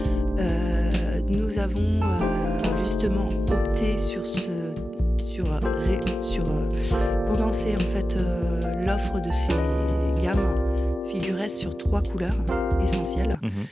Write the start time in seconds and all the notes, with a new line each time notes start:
Already playing: A3 D4 D#4 G4 C5
0.04 F1, kick, closed hi-hat, low conga
0.28 muted conga
0.49 kick, closed hi-hat
0.72 A1, closed hi-hat
0.91 snare, closed hi-hat, high conga
1.33 closed hi-hat, high conga, low conga
1.57 kick
1.76 F2, closed hi-hat, muted conga
2.00 A4, snare, muted conga
2.19 F1 A3 D4 D#4 G4, closed hi-hat, high conga
2.23 C5
2.42 F4, closed hi-hat
2.59 A3, closed hi-hat
2.63 F#1 D#4 F#4 G#4 B4, snare, muted conga, high conga
2.72 C5
2.86 F#1, muted conga
3.03 A1, closed hi-hat, high conga, low conga
3.28 G#1, snare, closed hi-hat, high conga
3.47 G1 A#3 F4 G4 A4, kick, closed hi-hat, muted conga, low conga
3.51 D5
3.71 muted conga
3.91 closed hi-hat
4.34 snare, closed hi-hat, muted conga, high conga
4.58 muted conga
4.76 A#1, closed hi-hat, high conga, low conga
4.99 A#1, kick
5.19 closed hi-hat, muted conga
5.43 kick, snare
5.62 A1 A#3 F4 G4 A4, closed hi-hat, high conga
5.66 C5
5.85 A1, kick, closed hi-hat
6.02 closed hi-hat, muted conga, high conga
6.07 snare
6.28 F1, muted conga
6.45 closed hi-hat, high conga, low conga
6.50 G#1
6.71 snare, closed hi-hat
6.90 G1 A#3 F4 G4 A4, kick, closed hi-hat, low conga
6.94 C5
7.01 D5
7.13 muted conga
7.34 kick, closed hi-hat
7.59 A1
7.77 snare, closed hi-hat, high conga
8.19 closed hi-hat, high conga, low conga
8.42 kick
8.62 F5, closed hi-hat, muted conga
8.86 G5, kick, snare
9.05 C2, closed hi-hat, high conga
9.28 C2 A5, closed hi-hat
9.45 C#4, closed hi-hat, muted conga, high conga
9.49 C#2 F4 G#4 B4 D5, snare
9.58 D#5
9.71 muted conga
9.88 closed hi-hat, high conga, low conga
10.14 snare, closed hi-hat
10.33 C2 C4 F4 G4 A#4, kick, closed hi-hat, muted conga, low conga
10.38 D5
10.57 muted conga
10.78 closed hi-hat
11.20 snare, closed hi-hat, muted conga, high conga
11.62 D#2, closed hi-hat, high conga, low conga
11.85 D#2, kick
12.05 closed hi-hat
12.29 kick, snare, muted conga
12.47 D2 C4 F4 G4 A#4, closed hi-hat, high conga
12.52 F5
12.70 D2, kick, closed hi-hat
12.88 closed hi-hat
12.92 snare, muted conga, high conga
13.15 C2, muted conga
13.31 closed hi-hat